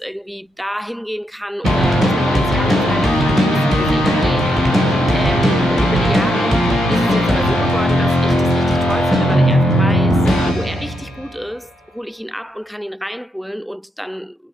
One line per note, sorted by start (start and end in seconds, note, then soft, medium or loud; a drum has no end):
1.65 1.79 F1 medium
1.65 1.81 F2 medium
1.65 1.82 C3 loud
1.65 1.83 F3 loud
1.65 kick loud
1.65 crash medium
1.83 1.96 F1 medium
1.83 1.99 F2 medium
1.83 2.00 C3 medium
1.83 2.00 F3 medium
1.83 kick medium
1.92 kick medium
2.00 2.13 F1 loud
2.00 2.16 F2 medium
2.00 2.16 C3 medium
2.00 2.17 F3 medium
2.00 snare loud
2.00 crash medium
2.17 2.30 F1 medium
2.17 2.33 F2 medium
2.17 2.34 C3 loud
2.17 2.34 F3 loud
2.34 2.48 G#1 medium
2.34 2.51 F2 medium
2.34 2.52 C3 medium
2.34 2.52 F3 medium
2.34 kick loud
2.34 crash medium
2.52 2.65 F1 medium
2.52 2.68 F2 loud
2.52 2.69 C3 loud
2.52 2.69 F3 loud
2.52 kick medium
2.68 2.81 F1 medium
2.68 2.85 F2 medium
2.68 2.86 C3 medium
2.68 2.87 F3 loud
2.68 snare loud
2.68 crash medium
2.86 2.99 G#1 medium
2.86 3.02 F2 medium
2.86 3.03 C3 medium
2.86 3.03 F3 loud
3.04 3.16 D#2 medium
3.04 3.19 D#3 medium
3.04 3.20 A#3 loud
3.04 3.20 D#4 loud
3.04 kick loud
3.04 crash medium
3.20 3.33 D#2 medium
3.20 3.36 D#3 medium
3.20 3.37 A#3 medium
3.20 3.38 D#4 medium
3.20 kick medium
3.29 kick medium
3.37 3.50 D#2 loud
3.37 3.53 D#3 medium
3.37 3.54 A#3 medium
3.37 3.55 D#4 medium
3.37 snare loud
3.37 crash medium
3.54 3.67 C#3 loud
3.54 3.70 D#3 medium
3.54 3.71 A#3 medium
3.54 3.72 D#4 loud
3.71 3.83 A#2 medium
3.71 3.88 D#3 medium
3.71 3.88 A#3 medium
3.71 3.89 D#4 medium
3.71 kick loud
3.71 crash medium
3.89 4.01 D#3 medium
3.89 4.04 D#3 medium
3.89 4.05 A#3 loud
3.89 4.06 D#4 loud
3.89 kick medium
4.05 4.18 D#2 medium
4.05 4.21 D#3 medium
4.05 4.22 A#3 medium
4.05 4.22 D#4 loud
4.05 snare loud
4.05 crash medium
4.22 4.35 F1 medium
4.22 4.37 F2 medium
4.22 4.39 C3 loud
4.22 4.40 F3 loud
4.22 kick loud
4.39 4.53 F1 medium
4.39 4.55 F2 medium
4.39 4.55 C3 loud
4.39 4.57 F3 loud
4.39 crash medium
4.56 4.69 F1 medium
4.56 4.72 F2 medium
4.56 4.72 C3 medium
4.56 4.74 F3 medium
4.56 kick medium
4.65 kick medium
4.73 4.87 F1 medium
4.73 4.89 F2 medium
4.73 4.90 C3 medium
4.73 4.92 F3 medium
4.73 snare loud
4.73 crash medium
4.90 5.03 F1 loud
4.90 5.07 F2 medium
4.90 5.07 C3 loud
4.90 5.09 F3 loud
5.08 5.21 G#1 medium
5.08 5.24 F2 medium
5.08 5.25 C3 medium
5.08 5.26 F3 medium
5.08 kick loud
5.08 crash medium
5.25 5.38 F1 medium
5.25 5.41 F2 medium
5.25 5.42 C3 loud
5.25 5.44 F3 loud
5.25 kick medium
5.42 5.55 F1 medium
5.42 5.58 F2 loud
5.42 5.59 C3 medium
5.42 5.61 F3 medium
5.42 snare loud
5.42 crash medium
5.59 5.73 G#1 medium
5.59 5.77 F2 medium
5.59 5.76 C3 medium
5.59 5.78 F3 medium
5.77 5.91 A#1 medium
5.77 5.94 A#2 medium
5.77 5.94 F3 loud
5.77 5.96 A#3 loud
5.77 kick loud
5.77 crash medium
5.95 6.09 A#1 medium
5.95 6.13 A#2 medium
5.95 6.13 F3 medium
5.95 6.14 A#3 medium
5.95 kick medium
6.05 kick medium
6.14 6.28 A#1 loud
6.14 6.32 A#2 medium
6.14 6.32 F3 medium
6.14 6.33 A#3 medium
6.14 snare loud
6.14 crash medium
6.33 6.46 G#2 medium
6.33 6.50 A#2 medium
6.33 6.50 F3 loud
6.33 6.51 A#3 loud
6.51 6.65 F2 medium
6.51 6.69 A#2 medium
6.51 6.70 F3 medium
6.51 6.70 A#3 medium
6.51 kick loud
6.51 crash medium
6.70 6.87 A#2 loud
6.70 6.84 A#2 medium
6.70 6.88 F3 loud
6.70 6.88 A#3 loud
6.70 kick medium
6.88 7.04 A#1 medium
6.88 7.06 A#2 medium
6.88 7.07 F3 loud
6.88 7.08 A#3 loud
6.88 snare medium
7.07 7.24 A#1 medium
7.07 7.27 A#2 medium
7.07 7.27 F3 medium
7.07 7.28 A#3 medium
7.07 snare medium
7.28 10.19 F1 medium
7.28 10.25 F2 medium
7.28 10.27 C3 medium
7.28 10.29 F3 loud
7.28 kick loud
7.28 crash medium
7.49 kick medium
7.49 crash soft
7.70 crash soft
7.89 kick medium
7.89 crash soft
8.10 crash soft
8.30 kick medium
8.30 crash soft
8.50 crash medium
8.70 kick medium
8.70 crash medium
8.90 crash soft
9.11 snare medium
9.30 high tom loud
9.51 high tom medium
9.71 mid tom loud
9.90 mid tom loud
10.10 floor tom loud
10.25 10.45 F1 medium
10.25 10.45 F2 medium
10.25 10.46 C3 medium
10.25 10.46 F3 loud
10.25 kick loud
10.25 snare loud
10.25 crash loud